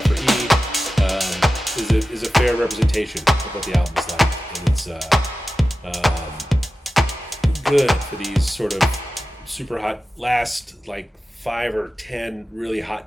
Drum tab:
RD |x-x-x-x-x-x-x-x-|----------------|----------------|----------------|
HH |-xox-xox-xox-xox|-x-x-x-x-x-x-x-x|-x-x-x-x-x-x-x-x|-x-x-x-x-x-x-x-x|
CP |--x-x-------x---|----x-------x---|--x-x-------x---|----x-------x---|
SD |-oooo--ooo-ooo--|----------------|----------------|----------------|
BD |o---o---o---o---|o---o---o---o---|o---o---o---o---|o---o---o---o---|

RD |----------------|----------------|----------------|
HH |-x-x-x-x-x-x-x-x|----------------|----------------|
CP |--x-x-------x---|----------------|----------------|
SD |----------------|----------------|----------------|
BD |o---o---o---o---|----------------|----------------|